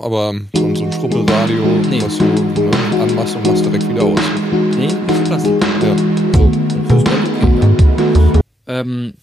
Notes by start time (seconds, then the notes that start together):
0.54 E3 G#3 D#4 F#4, closed hi-hat
0.76 closed hi-hat
0.92 closed hi-hat
1.10 E3 G#3 D#4 G#4, closed hi-hat
1.28 snare, closed hi-hat
1.47 closed hi-hat
1.63 E3 G#3 D#4 F#4
1.84 closed hi-hat
2.00 closed hi-hat
2.19 E3 G#3 D#4 F#4, snare, closed hi-hat
2.37 closed hi-hat
2.55 E3 G#3 D#4 G#4, closed hi-hat
2.73 snare, closed hi-hat
2.91 E3 G#3 D#4 F#4, closed hi-hat
3.09 closed hi-hat
3.28 closed hi-hat
3.44 E3 G#3 D#4 F#4, closed hi-hat
3.64 closed hi-hat
3.81 closed hi-hat
3.99 E3 G#3 D#4 G#4, closed hi-hat
4.17 snare, closed hi-hat
4.37 closed hi-hat
4.52 E3 G#3 D#4 F#4
4.73 closed hi-hat
4.90 closed hi-hat
5.08 E3 G#3 D#4 F#4, snare, closed hi-hat
5.26 closed hi-hat
5.43 E3 G#3 D#4 G#4, closed hi-hat
5.62 snare, closed hi-hat
5.80 E3 G#3 D#4 F#4, closed hi-hat
5.98 closed hi-hat
6.17 closed hi-hat
6.33 B1 D#3 A3 B3 D#4 F#4 B4, kick, closed hi-hat
6.53 closed hi-hat
6.70 closed hi-hat
6.89 B2 D#3 A3 B3 G#4, closed hi-hat
7.06 snare, closed hi-hat
7.25 closed hi-hat
7.42 B1 D#3 A3 B3 F#4, kick
7.62 G#2, closed hi-hat
7.79 kick, closed hi-hat
7.97 D#3 A3 B3 F#4, snare, closed hi-hat
8.15 D#2, closed hi-hat
8.33 D#2 D#3 A3 B3 G#4, closed hi-hat